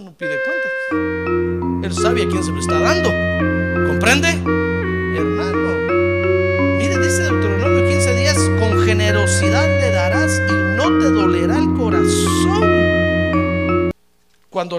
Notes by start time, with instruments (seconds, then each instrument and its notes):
0.22 clarinet C5
0.91 cello F2, marimba D#4, clarinet A#4
1.27 marimba F4
1.62 marimba C4
1.97 marimba F4, clarinet G#4
2.33 marimba D#4, clarinet F4
2.69 marimba F4, clarinet D#5
3.40 marimba D#4, clarinet C5
3.76 marimba F4
4.46 marimba D#4, clarinet A#4
4.83 clarinet F#4
5.18 marimba D#4, clarinet G#4
5.54 marimba D#4, clarinet A#4
5.88 cello F#2, marimba F4, clarinet C#5
6.24 marimba F#4
6.59 marimba C#4
6.95 marimba F4, clarinet C5
7.30 marimba D#4, clarinet A#4
7.65 marimba F4, clarinet C#5
8.36 marimba D#4, clarinet A#4
8.72 marimba F4
9.08 clarinet C5
9.42 marimba D#4, clarinet C#5
10.13 marimba D#4, clarinet C5
10.49 marimba D#4
10.84 cello F2, marimba D#4, vibraphone D#4, clarinet A#4
11.21 marimba F4
11.56 marimba C4
11.91 marimba F4, clarinet G#4
12.27 marimba D#4, clarinet F4
12.62 marimba F4, clarinet D#5
13.33 marimba D#4, clarinet C#5
13.69 marimba F4